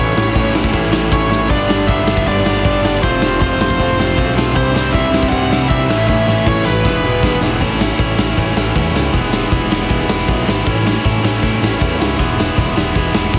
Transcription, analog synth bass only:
Already playing: A1
0.17 A1
0.36 A1
0.74 A1
1.12 A1
1.50 G1
1.70 G1
1.88 G1
2.27 G1
2.65 G1
3.03 F1
3.23 F1
3.41 F1
3.80 F1
4.18 B1
4.56 C2
4.75 C2
4.94 C2
5.32 C2
5.71 C2
5.89 A1
6.09 A1
6.28 A1
6.47 A1
6.85 E1
7.23 E1
7.61 A1
7.99 A1
8.17 A1
8.37 A1
8.56 A1
8.76 E2
8.94 C#2
9.14 E1
9.52 E1
9.70 E1
9.90 E1
10.10 E1
10.28 B1
10.48 G#1
10.67 A1
11.05 A1
11.23 A1
11.43 A1
11.62 A1
11.82 E2
12.00 C#2
12.20 E1
12.58 E1
12.77 E1
12.96 E1
13.15 E1
13.34 B1

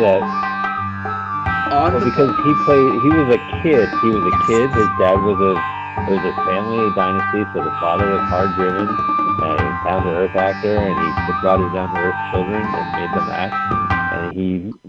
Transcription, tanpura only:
Already playing: G2 D3 G3
0.19 G3
0.76 G2
1.33 D3
1.91 G3
2.49 G3
3.11 D3
3.67 G3
4.24 G3
4.81 G2
5.38 D3
5.95 G3
6.50 G3
7.06 G2
7.62 D3
8.17 G3
8.72 G3
9.28 G2
9.83 D3
10.39 G3
10.93 G3
11.45 G2
12.02 D3
12.56 G3
13.10 G3
13.64 G2
14.17 D3

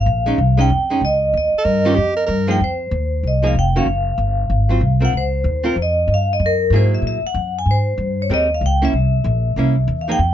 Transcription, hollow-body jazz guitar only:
0.26 G#3 C#4 D#4
0.57 G#3 C#4 D#4
0.90 G#3 C#4 D#4
1.85 D#3 C#4 F4 G4
2.47 F3 A#3 D#4 G#4
3.43 F3 A#3 D#4 G#4
3.76 D#3 A#3 C#4 F#4
4.69 F#3 C4 F4
5.01 C4 F4 A#4
5.64 C4 F4 A#4
6.72 F#3 A#3 E4 G#4
8.30 G#3 C4 G4 A#4
8.82 A#3 C#4 E4
9.57 A#3 C#4 E4
10.08 F3 A#3 D#4 G#4

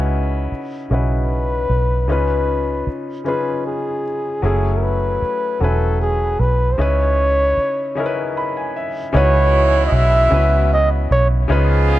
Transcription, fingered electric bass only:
Already playing: C#2
0.52 muted fingered electric bass stroke
0.91 B1
1.70 B1
2.09 C#2
2.87 muted fingered electric bass stroke
4.43 F#1
5.22 muted fingered electric bass stroke
5.61 E1
6.40 B1
6.79 C#2
7.57 muted fingered electric bass stroke
9.15 C#2
9.92 B1
10.32 C#2
11.11 B1
11.50 C#2

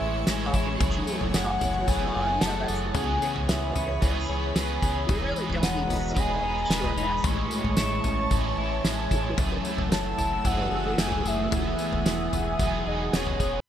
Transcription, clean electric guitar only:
Already playing: A2 E3 G#3 C#4
0.01 E4
0.27 G#3
0.55 E4
0.81 F#2
1.08 A3
1.35 G#4
1.61 E4
1.88 E3
2.15 G#4
2.42 A3
2.68 G#4
2.95 C#3
3.22 B3
3.49 G#4
3.76 C#4
4.02 E3
4.29 G#4
4.56 B3
4.83 G#4
5.09 E3
5.36 G#3
5.63 D#4
5.90 B3
6.17 G#3
6.44 D#4
6.70 G#3
6.97 D#4
7.24 A2
7.51 G#3
7.78 E4
8.04 C#4
8.31 E3
8.58 E4
8.85 G#3
9.12 E4
9.38 F#2
9.65 A3
10.18 E4
10.45 E3
10.71 G#4
10.98 A3
11.25 G#4
11.52 E3
11.79 B3
12.05 G#4
12.59 F#3
12.86 G#4
13.13 B3
13.40 G#4

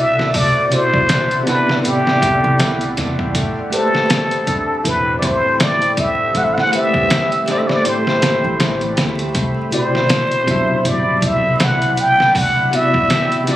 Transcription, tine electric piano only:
Already playing: B2 C3 E4 F#4 E5
0.70 B2 C3 E4 F#4 D5
1.43 C3 B3 E4
1.49 D5 F#5
3.70 A3 G4 B4 C5
6.71 A3 G4 B4 C5
7.44 A3 G4
7.49 A4 C5
9.71 B2 C3 E4 F#4 D5
10.44 B2 C3 E4
10.49 F#3 E5
12.71 C3 B3 E4 F#4 D5
13.44 C3 B3 E4
13.49 F#4 D5

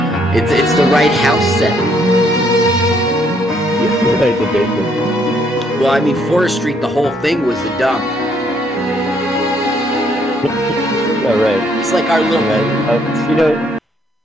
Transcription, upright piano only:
Already playing: C#2 C#3 D#3 C#4 F4
0.14 D#2
0.40 A#3
0.68 B3
0.95 A#3
1.22 F#4
1.50 A#3
1.79 A#2
2.06 A#3
2.35 B3
2.62 A#3
2.91 F#4
3.20 A#3
3.50 G#2
3.80 A#3
4.09 B3
4.39 A#2
4.69 D#4
4.98 A#2
5.27 D#3
5.57 A#2
5.87 B3
6.16 A#2
6.46 D#4
6.75 A#3
7.04 B1
7.32 C#4
7.62 D#4
7.90 C#4
8.19 D#4
8.49 C#4
8.77 F#2
9.06 C#4
9.35 D#4
9.65 C#4
9.93 D#4
10.21 C#4
10.49 C#2
10.77 C#4
11.05 D#4
11.33 C#4
11.62 F4
11.91 C#4
12.21 C#2
12.50 C#3
12.78 D#3
13.06 C#4
13.34 F4
13.61 C#4

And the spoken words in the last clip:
It's it's the right house setting. Yeah, right. The basement. Well, I mean, Forest Street, the whole thing was a dump. All right. It was like our little. And I- oh, you know,